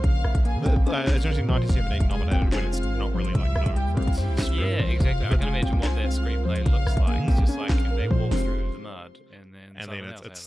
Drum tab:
HH |x-----x-x---x---x---x-x---------|x-----x-x---x---x-----x-------x-|x-----x-x---xxxxx---x-x---------|x-----x-x---x---x-----x-------x-|
CP |--------------------x-----------|----------------x---------------|--------------------x-----------|----------------x---------------|
SD |----r---------------o-----------|----------------o---------------|----r---------------o-----------|----------------o---------------|
BD |o-----o-----o-o-----o-------o---|o-----o-----o-o-----------------|o-----o-----o-o-----o-------o---|o-----o-----o-o-----------------|

HH |x-----x-x---x---x---x-x---------|o-------------------------------|
CP |--------------------x-----------|--------------------------------|
SD |----r---------------o-----------|o-------------------------------|
BD |o-----o-----o-o-----o-------o---|--------------------------------|